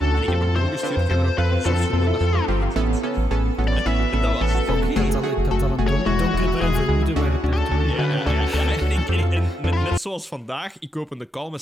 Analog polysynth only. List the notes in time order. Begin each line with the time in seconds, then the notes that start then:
0.01 C#4 D4 F#4
0.28 C4 F4 A4
0.83 C4 F4 B4
1.11 C4 F4 A4
1.38 C4 F4 A4
1.66 C4 F4 A4
1.93 C4 F4 A4
2.21 C4 F4 A4
2.48 C4 F4 G4
2.76 B3 C#4 A4
3.03 B3 C#4 A4
3.31 B3 C#4 A4
3.58 B3 C#4 A4
3.86 B3 C#4 B4
4.13 B3 C#4 A4
4.41 B3 C#4 B4
4.68 B3 C#4 A4
4.96 A3 F#4 G#4
5.23 A3 F#4 G#4
5.51 A3 F#4 A4
5.79 A3 F#4 G#4
6.06 G#3 E4 F#4
6.34 G#3 E4 F#4
6.61 G#3 E4 F#4
6.89 G#3 E4 F#4
7.16 C#4 D4 F#4
7.44 C#4 D4 F#4
7.71 C#4 D4 F#4
7.99 C#4 D4 F#4
8.26 C#4 D4 F#4
8.54 C#4 D4 F#4
8.81 C#4 D4 F#4
9.09 C4 F4 A4
9.64 C4 F4 A4
9.91 C4 F4 A4